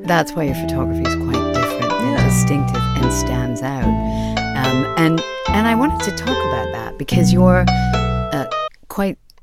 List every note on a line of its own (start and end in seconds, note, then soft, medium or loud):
0.04 0.47 D4 soft
0.48 1.58 E2 medium
0.48 1.30 E3 medium
1.05 1.13 E5 medium
1.31 1.99 D4 soft
1.31 2.00 E4 soft
1.31 2.00 G4 medium
1.31 1.54 D5 medium
1.55 1.63 E5 medium
1.63 1.70 D5 medium
1.70 1.80 C5 medium
1.82 1.89 D5 medium
1.90 2.18 B4 medium
2.16 2.44 B1 medium
2.16 2.97 B2 medium
2.16 2.74 G4 medium
2.58 3.39 B1 medium
2.74 3.02 A4 medium
2.99 3.65 D4 soft
2.99 3.66 E4 soft
2.99 3.66 G4 medium
2.99 3.59 B4 medium
3.82 4.89 A1 loud
3.82 4.63 A3 medium
4.37 4.66 F#5 loud
4.64 5.31 G4 soft
4.64 5.31 A4 soft
4.64 5.32 C5 medium
4.64 5.17 E5 loud
5.18 5.47 C5 medium
5.45 5.75 E2 loud
5.45 6.28 E3 medium
5.45 6.03 A4 medium
5.89 6.69 E2 medium
6.00 6.26 B4 medium
6.27 6.96 G4 medium
6.27 6.96 A4 soft
6.27 6.86 C5 medium
6.31 6.96 C5 medium
7.11 8.19 B1 loud
7.11 7.92 B3 medium
7.67 7.95 F#5 loud
7.93 8.60 A4 medium
7.93 8.60 B4 soft
7.93 8.50 E5 loud
7.93 8.60 F#5 medium
8.51 8.68 D#5 medium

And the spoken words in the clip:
That's why your photography is quite different and yeah. distinctive and stands out. Um, and and I wanted to talk about that because you're uh, quite